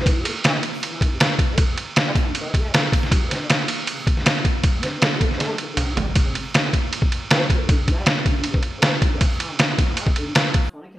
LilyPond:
\new DrumStaff \with { instrumentName = "Drums" } \drummode { \time 4/4 \tempo 4 = 157 <bd cymr>8 cymr8 <cymr sn>8 cymr8 cymr8 <bd cymr>8 <cymr sn>8 <bd cymr>8 | <bd cymr>8 cymr8 <cymr sn>8 <bd cymr>8 cymr8 <bd cymr>8 <cymr sn>8 <bd cymr>16 sn16 | <bd cymr>8 <cymr sn>8 <cymr sn>8 cymr8 cymr8 <bd cymr>16 sn16 <cymr sn>8 <bd cymr>8 | <bd cymr>8 <cymr sn>8 <cymr sn>8 <bd cymr>16 sn16 <cymr sn>8 cymr8 <cymr toml>8 <cymr tomfh>8 |
<bd cymr>8 cymr8 <cymr sn>8 <bd cymr>8 cymr16 bd16 cymr8 <cymr sn>8 <bd cymr>8 | <bd cymr>8 <bd cymr>8 <cymr sn>8 <bd cymr>8 cymr16 bd16 cymr8 <cymr sn>8 <bd cymr>8 | <bd cymr>8 cymr8 <cymr sn>8 <bd cymr>8 cymr16 bd16 cymr8 <cymr sn>8 <bd cymr>8 | }